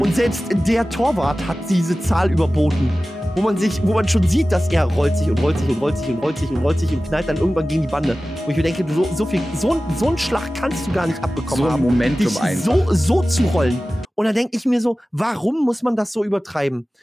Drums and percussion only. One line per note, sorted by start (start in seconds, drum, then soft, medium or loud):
0.04 snare loud
0.04 closed hi-hat medium
0.04 shaker soft
0.24 snare medium
0.24 low conga medium
0.38 closed hi-hat medium
0.38 shaker medium
0.56 kick loud
0.56 shaker soft
0.71 closed hi-hat medium
0.71 shaker soft
0.91 snare medium
1.05 closed hi-hat medium
1.05 shaker medium
1.23 snare soft
1.23 low conga medium
1.23 shaker soft
1.38 snare loud
1.38 closed hi-hat medium
1.38 shaker soft
1.71 closed hi-hat medium
1.71 shaker medium
1.90 snare soft
1.90 shaker medium
2.04 kick loud
2.04 closed hi-hat medium
2.04 shaker soft
2.37 closed hi-hat medium
2.37 shaker medium
2.56 closed hi-hat soft
2.56 shaker soft
2.70 snare loud
2.70 closed hi-hat medium
2.70 shaker soft
2.89 snare medium
3.04 closed hi-hat medium
3.04 shaker medium
3.22 kick loud
3.22 shaker soft
3.37 closed hi-hat medium
3.37 shaker soft
3.56 snare soft
3.71 kick loud
3.71 closed hi-hat medium
3.71 shaker medium
3.90 shaker soft
4.04 closed hi-hat medium
4.04 shaker soft
4.23 kick loud
4.23 closed hi-hat medium
4.38 shaker medium
4.56 closed hi-hat medium
4.56 shaker medium
4.70 kick loud
4.70 closed hi-hat medium
4.70 shaker soft
4.90 snare medium
5.04 closed hi-hat medium
5.04 shaker medium
5.22 shaker medium
5.36 snare loud
5.36 closed hi-hat medium
5.36 shaker soft
5.55 snare medium
5.55 low conga medium
5.69 closed hi-hat medium
5.69 shaker loud
5.88 kick loud
5.88 shaker soft
6.03 closed hi-hat medium
6.03 shaker soft
6.23 snare medium
6.36 kick loud
6.36 closed hi-hat medium
6.36 shaker medium
6.55 low conga medium
6.55 shaker soft
6.70 closed hi-hat medium
6.70 shaker soft
6.88 kick medium
6.88 closed hi-hat medium
7.04 shaker medium
7.22 closed hi-hat medium
7.22 shaker medium
7.36 kick loud
7.36 closed hi-hat medium
7.36 shaker soft
7.70 closed hi-hat medium
7.70 shaker medium
7.89 closed hi-hat soft
7.89 shaker medium
8.03 snare loud
8.03 closed hi-hat medium
8.03 shaker soft
8.23 snare medium
8.36 closed hi-hat medium
8.36 shaker medium
8.55 kick loud
8.55 shaker soft
8.70 closed hi-hat medium
8.70 shaker soft
8.90 snare soft
9.04 closed hi-hat medium
9.04 shaker loud
9.23 shaker medium
9.37 snare loud
9.37 open hi-hat medium
9.37 shaker soft
9.70 closed hi-hat medium
9.70 shaker loud
9.90 snare medium
9.90 shaker medium
10.03 kick loud
10.03 closed hi-hat medium
10.03 shaker soft
10.23 snare medium
10.37 closed hi-hat medium
10.37 shaker loud
10.57 shaker medium
10.71 snare loud
10.71 closed hi-hat medium
10.71 shaker soft
10.90 snare medium
10.90 low conga medium
11.04 closed hi-hat medium
11.04 shaker medium
11.22 kick loud
11.22 shaker soft
11.37 closed hi-hat medium
11.37 shaker soft
11.56 snare medium
11.70 closed hi-hat medium
11.70 shaker medium
11.89 snare soft
11.89 low conga medium
11.89 shaker medium
12.03 snare loud
12.03 closed hi-hat medium
12.03 shaker soft
12.37 closed hi-hat medium
12.37 shaker loud
12.56 snare soft
12.56 shaker medium
12.70 kick loud
12.70 closed hi-hat medium
12.70 shaker soft
13.04 closed hi-hat medium
13.04 shaker medium
13.22 closed hi-hat soft
13.22 shaker medium
13.37 snare loud
13.37 closed hi-hat medium
13.37 shaker soft
13.56 snare medium
13.70 closed hi-hat medium
13.70 shaker medium
13.89 kick loud
13.89 shaker medium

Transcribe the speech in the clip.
Und selbst der Torwart hat diese Zahl überboten. Wo man sich, wo man schon sieht, dass er rollt sich und rollt sich und rollt sich und rollt sich und rollt sich und knallt dann irgendwann gegen die Bande. Wo ich mir denke, du, so, so viel, so, so einen Schlag kannst du gar nicht abbekommen so ein haben. Momentum Dich einfach. so, so zu rollen. Und dann denke ich mir so, warum muss man das so übertreiben?